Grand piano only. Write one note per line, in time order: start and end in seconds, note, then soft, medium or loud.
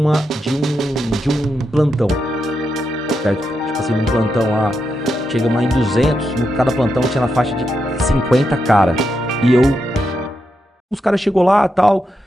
2.10 4.04 D#2 medium
2.10 4.04 D#3 medium
2.10 3.03 D4 medium
2.10 3.03 D#4 medium
2.10 3.03 G4 medium
2.10 3.04 A#4 medium
2.10 3.04 D5 medium
3.08 4.02 D4 soft
3.08 4.01 D#4 soft
3.08 4.02 G4 soft
3.08 4.02 A#4 medium
3.08 3.15 C5 soft
3.16 3.45 D5 medium
3.42 3.57 C6 soft
3.59 3.73 G5 soft
3.59 3.74 A#5 soft
3.75 3.89 D#5 soft
3.75 3.90 G5 medium
3.91 4.06 C5 soft
3.91 4.22 D#5 soft
4.06 6.00 C2 medium
4.06 6.00 C3 medium
4.06 5.00 C4 medium
4.06 5.00 D#4 medium
4.06 5.00 G4 medium
4.06 5.00 A#4 medium
4.06 5.00 C5 medium
5.04 5.98 C4 medium
5.04 5.98 D#4 soft
5.04 5.98 G4 soft
5.04 5.98 A#4 soft
5.04 5.12 D5 medium
5.12 5.37 D#5 medium
5.38 5.54 D5 soft
5.38 5.53 D#5 soft
5.38 5.54 F5 soft
5.54 5.70 D#5 soft
5.54 5.69 G5 medium
5.70 5.87 G5 soft
5.70 5.87 A#5 medium
5.87 6.19 C6 soft
6.03 7.96 C2 medium
6.03 7.96 C3 medium
6.03 6.96 C4 medium
6.03 6.97 D#4 medium
6.03 6.97 F4 medium
6.03 6.97 A4 medium
6.03 6.97 C5 medium
7.01 7.94 C4 medium
7.01 7.94 D#4 medium
7.01 7.95 F4 medium
7.01 7.95 A4 medium
7.01 7.35 D#5 medium
7.35 7.51 D5 soft
7.35 7.50 F5 medium
7.51 7.67 F5 soft
7.51 7.67 A5 medium
7.68 7.82 D#5 soft
7.68 7.83 G5 medium
7.84 8.15 C5 soft
7.84 8.00 D#5 medium
8.00 8.94 A#1 medium
8.00 8.94 A#2 medium
8.00 8.92 A#3 medium
8.00 8.92 D#4 medium
8.00 8.93 G4 medium
8.00 8.93 A#4 medium
8.00 8.93 D#5 medium
8.98 9.92 A#1 medium
8.98 9.92 A#2 medium
8.98 9.90 A#3 medium
8.98 9.90 D4 soft
8.98 9.90 F4 medium
8.98 9.91 A#4 soft
8.98 9.91 D5 medium
9.94 10.26 D#2 medium
9.94 10.25 D4 medium
9.94 10.26 D#4 medium
9.94 10.26 G4 medium
9.94 10.26 A#4 medium
9.94 10.25 D5 medium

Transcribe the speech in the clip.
uma de um de um plantão. Certo? Tipo assim, num plantão lá, chegamos lá em 200, no cada plantão tinha na faixa de 50 cara. E eu os caras chegou lá, tal,